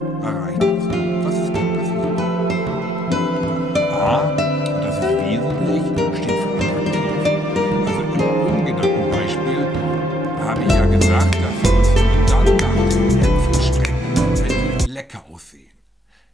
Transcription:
Already playing: D#3 F3 C#4 D#4 F4 C5
0.28 cabasa
0.46 cabasa
0.54 F3 A3
0.59 F3 G4 A4 E5
0.90 F4, low conga
1.54 A4, low conga
2.03 high bongo, high conga
2.18 B4
2.50 C5
2.67 high conga
2.98 high bongo
3.07 E3 C4
3.12 D3 C4 D4 B4
3.16 B4
3.43 high bongo, low conga
3.75 D5
3.93 high conga
4.07 low conga
4.38 E5
4.70 cabasa
4.88 high conga
5.02 G4
5.19 high bongo
5.32 high bongo, high conga, cabasa
5.50 high conga
5.60 F3 D4
5.65 D#3 G3 D#4 F4 G4 D5
5.96 A#4, low conga
6.29 A#4
6.59 C5, low conga
6.86 C5
6.93 A#4
7.09 high bongo, high conga
7.25 D5
7.56 A#4
7.72 high conga
7.87 A4
8.03 high bongo
8.13 F3 C#4
8.17 C#4 D#4 G#4 C5
8.48 high bongo, low conga, cabasa
8.67 cabasa
8.83 G4
8.98 high conga
9.12 F4, low conga
9.44 cabasa
9.62 cabasa
9.74 low conga, cabasa
9.94 high conga, cabasa
10.07 cabasa
10.25 high bongo, cabasa
10.37 high bongo, high conga, cabasa
10.56 high conga, cabasa
10.65 G3 A3 E4 G4, kick
10.69 F2 F4 A4 E5, cabasa
11.01 C5, open hi-hat, low conga, cabasa
11.20 cabasa
11.33 A4, finger snap, cabasa
11.50 high conga
11.62 F1 G3 E4 F4 B4, kick, open hi-hat, low conga, cabasa
11.66 C5
11.84 cabasa
11.96 A4, cabasa
12.14 high bongo, high conga
12.27 kick, open hi-hat, cabasa
12.43 G3 E4 F4 G4, cabasa
12.47 A4
12.59 F1 A4, finger snap, cabasa
12.75 G3 E4 F4 A4
12.91 open hi-hat, cabasa
13.08 C2, high bongo, cabasa
13.20 B2 E3 C4 D4 E4 B4, kick, cabasa
13.53 open hi-hat, high bongo, low conga, cabasa
13.73 cabasa
13.85 finger snap, cabasa
14.04 high conga
14.14 G1 E3 C4 D4, open hi-hat, low conga, cabasa
14.18 B4
14.35 kick, cabasa
14.49 C5, cabasa
14.80 kick, open hi-hat, cabasa

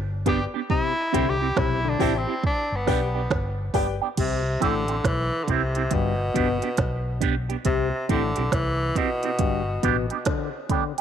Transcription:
Already playing: G1
0.26 B3 D4 G4 B4 D5 G5, kick, closed hi-hat
0.54 B3 D4 G4
0.70 C3 E4, kick
1.12 C2 D3 C4 E4 G4 C5 E5 G5, kick, closed hi-hat
1.30 G4
1.41 C4 E4 G4
1.57 B1 C3 E4, kick, snare
1.85 D3
1.89 D4
1.99 A1 C3 C4 E4 G4 C5 E5 G5, kick, open hi-hat
2.18 C4
2.27 C4 E4 G4 E5 G5
2.44 D4, kick
2.72 G1
2.76 B3
2.86 B1 B3 D4 G4 B4 D5 G5, kick, snare, open hi-hat
3.15 B3 D4 G4
3.31 G1, kick, snare
3.73 G1 B3 D4 G4 B4 D5 G5, kick, open hi-hat
4.01 B3 D4 G4
4.17 C2 C3, kick, closed hi-hat, crash
4.60 A1 A2 D3 C4 E4 G4, kick, closed hi-hat
4.88 C4 E4 G4, closed hi-hat
5.04 B1 E3, kick, snare, closed hi-hat
5.44 C2 D3, kick
5.48 C3 C4 E4 G4, closed hi-hat
5.75 C4 E4 G4, closed hi-hat
5.91 G1 G2 B2, kick, closed hi-hat
6.34 G1 B2 B3 D4 G4, kick, closed hi-hat
6.62 B3 D4 G4, closed hi-hat
6.77 B1, kick, snare, closed hi-hat
7.20 B3 D4 G4, kick, closed hi-hat
7.49 B3 D4 G4, closed hi-hat
7.65 C2 C3, kick, closed hi-hat
8.09 A1 A2 D3 C4 E4 G4, kick, closed hi-hat
8.36 B1 C4 E4 G4, closed hi-hat
8.52 C2 E3, kick, snare, closed hi-hat
8.96 B2 C4 E4 G4, kick, closed hi-hat
9.23 C4 E4 G4, closed hi-hat
9.39 G1 G2, kick, closed hi-hat
9.83 A1 B2 B3 D4 G4, kick, closed hi-hat
10.10 B3 D4 G4, closed hi-hat
10.25 D3, kick, snare, closed hi-hat
10.69 D3 B3 D4 G4, kick, closed hi-hat

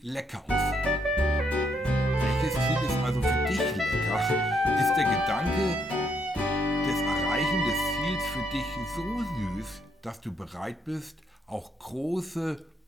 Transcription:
0.49 G1 D3 F#3 B3 D4 G4 F#5
0.72 E5
0.83 D3 F#3 B3 D4 G4 D5
1.05 D5
1.17 D2 D3 F#3 B3 D4 G4
1.40 B4
1.51 D3 F#3 B3 D4 G4
1.73 C5
1.85 C2 C3 G3 B3 E4 G4
2.06 G4
2.13 A4
2.20 C3 G3 B3 E4 G4
2.40 B4
2.54 B1 C3 G3 B3 E4 G4 E5
2.76 C5
2.88 C2 C3 G3 B3 E4 G4 B4
3.22 D2 D3 A3 C4 F#4 A4 F#5
3.45 E5
3.57 D3 A3 C4 F#4 A4 D5
3.79 E5
3.92 A1 D3 A3 C4 F#4 A4
4.15 F#5
4.28 D3 A3 C4 F#4 A4
4.51 G5
4.65 G1 D3 F#3 B3 D4 G4
4.89 C5
5.04 D3 F#3 B3 D4 G4 D5
5.45 D2 D3 F#3 B3 D4 G4 E5
5.90 D3 F#3 B3 D4 G4 F#5
6.35 G1 G2 D3 B3 D4 D5 B5
6.39 G4

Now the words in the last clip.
lecker aussehen. Welches Ziel ist also für dich lecker? Ist der Gedanke des Erreichen des Ziels für dich so süß, dass du bereit bist, auch große,